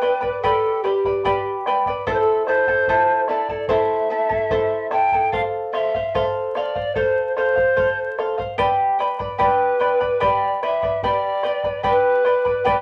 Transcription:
Already playing: B4
0.01 B4 D5 G5 B5, bombo rim
0.21 B4 D5 B5, bombo low
0.42 G4 A4 B4 D5 G5 B5, bombo low
0.83 G4 B4 D5 G5 B5, bombo rim
1.04 B4 D5 B5, bombo low
1.24 G4 B4 D5 G5 B5, bombo low
1.66 B4 D5 G5 B5, bombo rim
1.86 B4 D5 B5, bombo low
2.07 E4 A4 C5 E5 A5, bombo low
2.13 C5
2.20 A4
2.46 E4 A4 C5 E5 A5, bombo rim
2.67 E4 A4 A5, bombo low
2.87 E4 A4 C5 E5 A5, bombo low
3.27 E4 A4 D5 E5 A5, bombo rim
3.49 E4 A4 A5, bombo low
3.68 E4 A4 C5 E5 A5, bombo low
4.10 E4 A4 E5 A5
4.29 E4 A4 A5, bombo low
4.50 E4 A4 C5 E5 A5, bombo low
4.91 E4 A4 E5 G5 A5, bombo rim
5.12 E4 A4 A5, bombo low
5.32 A4 C5 F5, bombo low
5.73 A4 C5 E5 F5, bombo rim
5.94 C5 F5, bombo low
6.14 A4 C5 F5, bombo low
6.55 A4 C5 D5 F5, bombo rim
6.75 C5 F5, bombo low
6.95 A4 C5 F5, bombo low
7.35 A4 C5 F5, bombo rim
7.56 C5 F5, bombo low
7.76 A4 C5 F5, bombo low
8.18 A4 C5 F5, bombo rim
8.38 C5 F5, bombo low
8.58 G4 B4 D5 G5 B5, bombo low
8.99 B4 D5 G5 B5, bombo rim
9.19 B4 D5 B5, bombo low
9.38 G4 B4 D5 G5 B5, bombo low
9.80 B4 D5 G5 B5, bombo rim
10.00 B4 D5 B5, bombo low
10.20 G4 B4 D5 G5 B5, bombo low
10.63 B4 D5 E5 G5 B5, bombo rim
10.82 B4 D5 B5, bombo low
11.03 G4 B4 D5 G5 B5, bombo low
11.43 B4 D5 G5 B5, bombo rim
11.63 B4 D5 B5, bombo low
11.83 G4 B4 D5 G5 B5, bombo low
11.87 B4
12.25 B4 D5 G5 B5, bombo rim
12.45 B4 D5 B5, bombo low
12.65 G4 B4 D5 G5 B5, bombo low
12.69 B4

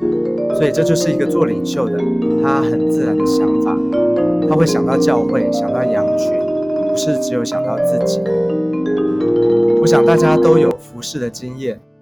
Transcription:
Already playing: G2 A#3
0.00 D3 G#4
0.12 A#4
0.26 A#3 C5
0.38 D5
0.50 C3 G4 D#5
0.76 F3 F4 D5
1.01 G3 D#4 C5
1.26 F3 D4 A#4
1.51 C4
1.74 F3
1.87 G#4
1.99 A#3 C4 G4
2.22 A#2 D#4 A#4
2.30 D#4 A#4
2.38 D#4 A#4
2.47 D#3 D#4 A#4
2.56 D#4 A#4
2.63 D#4 A#4
2.71 F3 D#4 A#4
2.80 D#4 A#4
2.87 D#4 A#4
2.95 D#3 D#4 A#4
3.02 A#4
3.06 D#4 A#4
3.15 D#4 A#4
3.20 C4
3.24 D#4 A#4
3.32 D#4 A#4
3.40 A#3 D#4 A#4
3.48 D#4 A#4
3.55 D#4 A#4
3.68 C4
3.93 A#2 F4 D5
4.16 F3 D#4 C5
4.42 G3 D4 A#4
4.67 F3 C4 G#4
4.92 C4 D4 A#4
5.17 A#3
5.29 C5
5.40 C4 D5
5.54 F5
5.68 C3 G4 D#5
5.75 G4 D#5
5.82 G4 D#5
5.88 G4 D#5
5.94 D#4 G4 D#5
6.01 D#5
6.05 G4 D#5
6.13 G4 D#5
6.20 F4 G4 D#5
6.27 G4 D#5
6.34 G4 D#5
6.41 G4 D#5
6.48 D#4 G4 D#5
6.55 G4 D#5
6.63 G4 D#5
6.70 G4 D#5
6.74 D4 D#5
6.79 G4 D#5
6.87 G4 D#5
6.94 G4 D#5
7.00 C4 G4 D#5
7.08 G4 D#5
7.16 G4 D#5
7.27 D4
7.52 C3 D#5
7.64 C5
7.77 F3 D5
7.89 A#4
8.01 G3 G4 C5
8.26 F3 G4 A#4
8.50 D#4
8.73 C4
8.86 G#4
8.97 D#4 G4
9.20 A#2 F4 A#4
9.28 F4 A#4
9.36 F4 A#4
9.43 G#3 F4 A#4
9.50 F4 A#4
9.57 F4 A#4
9.63 A#4
9.68 A#3 F4 A#4
9.76 F4 A#4
9.84 F4 A#4
9.90 G#3 F4 A#4
9.97 F4 A#4
10.04 F4 A#4
10.10 F4 A#4
10.17 C4 A#4
10.21 F4 A#4
10.29 F4 A#4
10.37 F4 A#4
10.42 F3 F4 A#4
10.51 F4 A#4
10.59 A#4
10.65 C4

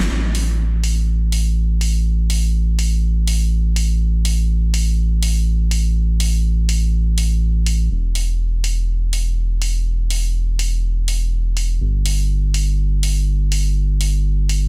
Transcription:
0.10 A1
0.35 open hi-hat
0.84 open hi-hat
1.32 open hi-hat
1.81 open hi-hat
2.30 open hi-hat
2.79 open hi-hat
3.27 open hi-hat
3.76 open hi-hat
4.25 open hi-hat
4.74 open hi-hat
5.23 open hi-hat
5.71 open hi-hat
6.20 open hi-hat
6.69 open hi-hat
7.18 open hi-hat
7.66 open hi-hat
7.91 E1
8.15 open hi-hat
8.64 open hi-hat
9.13 open hi-hat
9.62 open hi-hat
10.10 open hi-hat
10.59 open hi-hat
11.08 open hi-hat
11.57 open hi-hat
11.81 G1
12.06 open hi-hat
12.54 open hi-hat
13.03 open hi-hat
13.52 open hi-hat
14.01 open hi-hat
14.49 open hi-hat

